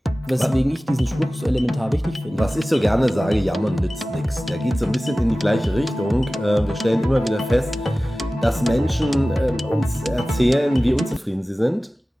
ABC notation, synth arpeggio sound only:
X:1
M:4/4
L:1/16
Q:"Swing 16ths" 1/4=129
K:Clyd
V:1 name="Synth arpeggio sound"
A, z3 A, z2 E, z2 A, z3 A, z | z E, z2 A, z3 A, z2 E, z2 A, z | z2 A, z2 E, z2 A, z3 A, z2 E, | z2 A, z3 A, z2 E, A, z E B, z A, |
A, z2 E, z2 A, z3 A, z2 E, z2 | A, z3 A, z2 E, z2 A, z3 A, z |]